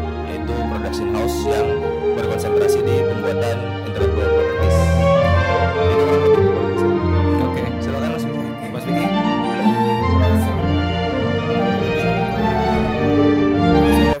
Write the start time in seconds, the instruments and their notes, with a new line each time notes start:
Already playing: double bass section D#2, cello section D#2, violin section D#5
0.04 viola section F4, violin section G#5
0.23 viola section D#4, violin section F5
0.43 double bass section D2, cello section D2, viola section F4, violin section F5 A#5
0.64 violin section G#5
0.84 violin section G5 A#5
1.04 cello section D2, violin section F5 G#5
1.25 violin section A#5
1.43 viola section G#4, violin section G#5
1.62 cello section D#2, double bass section D#2, viola section C5, violin section G5 A#5
1.82 viola section A#4, violin section G5
2.02 viola section G#4, violin section A#5
2.21 double bass section F1, cello section F2, viola section A#4, violin section F5
2.41 viola section G#4, violin section D5
2.61 viola section G4, violin section F5
2.80 double bass section G1, cello section G2, viola section A#4, violin section D#5 G5
3.00 violin section D#5
3.19 violin section G5
3.39 cello section G2, violin section D5 D#5
3.59 violin section G5
3.80 violin section D#5
3.98 double bass section D#2, cello section D#2, viola section G4, violin section D#5
4.19 viola section A#4, violin section G5
4.38 viola section C5, violin section D#5
4.58 double bass section E1, cello section E2, viola section C#5, violin section E5 G5
4.78 viola section C5, violin section G5
4.98 viola section C#5, violin section E5
5.17 double bass section F1, cello section F2, viola section D5, violin section F5 C6
5.37 viola section C5, violin section A5
5.56 viola section A#4, violin section C6
5.75 double bass section F#1, cello section F#2, viola section A4, violin section D#5 D6
5.95 violin section D5 C6
6.15 violin section C5 D6
6.35 double bass section G1, cello section G2, viola section G4, violin section A#4 G5
6.55 viola section F4, violin section A#5
6.76 violin section G5
6.96 double bass section F1, cello section F2, viola section D#4, violin section C6
7.16 viola section D4, violin section A5
7.37 viola section C4, violin section C6
7.57 double bass section A#1, cello section A#2, viola section A#3, violin section D5 F5
7.80 violin section D5
7.99 violin section F5
8.21 cello section D3, violin section D5
8.42 cello section A#2, violin section F5
8.63 cello section A2, violin section D5
8.73 cello section D#3, violin section D#5
8.82 double bass section A#1, cello section F3, viola section D4 F4, violin section D5 F5
9.03 cello section G3, violin section G5
9.13 cello section A3, violin section A5
9.23 cello section A#3, violin section A#5
9.41 double bass section A#2, cello section G3, viola section A#3, violin section A#4 G5
9.62 cello section A3, violin section A5
9.83 cello section A#3, violin section A#5
10.01 double bass section F1, viola section C4 A4, cello section C4, violin section C5 C6
10.21 cello section A3, violin section A5
10.41 cello section G3, violin section G5
10.60 double bass section A#1, cello section F3, viola section D4 A#4, violin section D5 F5
11.10 cello section C3, violin section C5
11.20 double bass section G1, cello section D3, viola section A#3, violin section D5
11.40 cello section D#3, violin section D#5
11.50 cello section F3, violin section F5
11.60 cello section G3, violin section G5
11.78 double bass section A#1, cello section D#3, viola section G3 A#4, violin section A#4 D#5
11.99 cello section F3, violin section F5
12.18 cello section G3, violin section G5
12.37 double bass section D2, viola section A3 F#4, cello section A3, violin section A4 A5
12.57 cello section F#3, violin section F#5
12.76 cello section D#3, violin section D#5
12.95 double bass section G2, cello section D3, viola section A#3 G4, violin section A#4 D5
13.16 violin section G4, viola section A4
13.36 viola section G4, violin section A4
13.54 double bass section D2, cello section F3, viola section D4 F4, violin section F5
13.58 violin section A#4
13.74 cello section G3, violin section G5
13.85 cello section G#3, violin section G#5
13.94 cello section A#3, violin section A#5